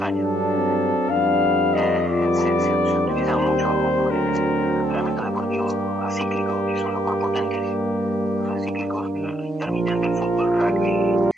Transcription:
0.00 0.92 G2 soft
0.07 1.08 F#3 soft
0.07 0.59 D4 medium
0.07 1.08 D4 medium
0.07 1.11 A4 medium
0.58 1.12 C4 medium
1.09 3.10 F2 medium
1.09 2.06 G3 medium
1.09 2.06 B3 soft
1.09 1.83 D4 medium
1.09 1.75 F5 medium
1.74 2.07 D#5 medium
2.07 3.11 B3 soft
2.07 2.61 F4 medium
2.07 3.05 D5 medium
2.12 3.08 G3 medium
2.59 3.09 D4 medium
3.06 4.12 D#2 soft
3.06 4.10 C4 soft
3.06 3.60 D#4 medium
3.06 4.12 C5 medium
3.11 4.15 G3 soft
3.58 4.11 C4 soft
4.10 5.21 D2 soft
4.10 5.23 F#3 soft
4.10 5.24 C4 soft
4.10 5.20 D4 soft
4.10 4.84 A#4 medium
4.83 5.22 A4 soft
5.21 9.29 G2 soft
5.21 8.96 G3 soft
5.21 6.21 A#3 soft
5.21 9.33 A#3 soft
5.21 8.54 G4 soft
6.34 7.47 G3 soft
7.45 8.56 A#3 soft
8.56 9.63 D4 soft
9.13 9.68 D#3 soft
9.65 11.31 A#1 soft
9.65 10.70 F3 medium
9.65 10.18 D4 soft
9.65 11.31 F4 soft
9.65 10.70 A#4 soft
10.17 11.31 F4 soft
10.68 11.31 G3 medium
10.68 11.22 A4 soft
11.20 11.31 A#4 soft

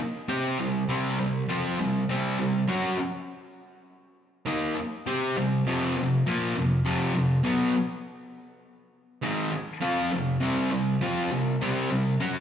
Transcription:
0.28 0.58 C4 medium
0.28 0.58 G4 medium
0.28 0.58 C5 medium
0.59 0.83 C3 medium
0.59 0.83 G3 medium
0.89 1.18 C3 medium
0.89 1.18 G3 medium
0.89 1.18 C4 loud
1.19 1.43 C3 medium
1.19 1.43 G3 medium
1.49 1.78 F3 medium
1.49 1.78 C4 medium
1.49 1.78 F4 loud
1.80 2.03 C3 medium
1.80 2.03 G3 medium
2.09 2.38 C3 medium
2.09 2.38 G3 loud
2.09 2.38 C4 loud
2.39 2.63 C3 medium
2.39 2.63 G3 medium
2.68 2.97 F#3 medium
2.68 2.97 C#4 loud
2.68 2.98 F#4 loud
2.99 muted distorted electric guitar stroke medium
4.46 4.76 D#3 medium
4.46 4.77 A#3 loud
4.46 4.77 D#4 medium
4.77 muted distorted electric guitar stroke medium
5.06 5.36 C4 medium
5.06 5.36 G4 loud
5.06 5.36 C5 medium
5.37 5.61 C3 medium
5.37 5.61 G3 medium
5.67 5.96 F2 medium
5.67 5.96 C3 medium
5.67 5.96 F3 loud
5.97 6.21 F2 medium
5.97 6.21 C3 medium
6.26 6.55 A#2 medium
6.26 6.56 F3 medium
6.26 6.56 A#3 loud
6.56 6.80 F2 medium
6.56 6.80 C3 medium
6.85 7.14 F2 medium
6.85 7.14 C3 medium
6.85 7.15 F3 loud
7.15 7.39 F2 medium
7.15 7.39 C3 medium
7.44 7.73 B2 medium
7.44 7.74 F#3 medium
7.44 7.74 B3 loud
7.75 muted distorted electric guitar stroke medium
9.23 9.52 G#2 medium
9.23 9.52 D#3 medium
9.23 9.52 G#3 loud
9.53 muted distorted electric guitar stroke medium
9.81 10.11 F3 medium
9.81 10.11 C4 medium
9.81 10.11 F4 loud
10.12 10.36 F2 medium
10.12 10.36 C3 medium
10.41 10.70 C3 medium
10.41 10.70 G3 medium
10.41 10.71 C4 loud
10.71 10.95 C3 medium
10.71 10.95 G3 medium
11.01 11.30 F3 medium
11.01 11.31 C4 loud
11.01 11.31 F4 medium
11.32 11.55 C3 medium
11.32 11.55 G3 medium
11.61 11.90 C3 loud
11.61 11.90 G3 medium
11.61 11.90 C4 loud
11.91 12.14 C3 medium
11.91 12.14 G3 medium
12.20 12.40 F#3 loud
12.20 12.40 C#4 loud
12.20 12.40 F#4 loud

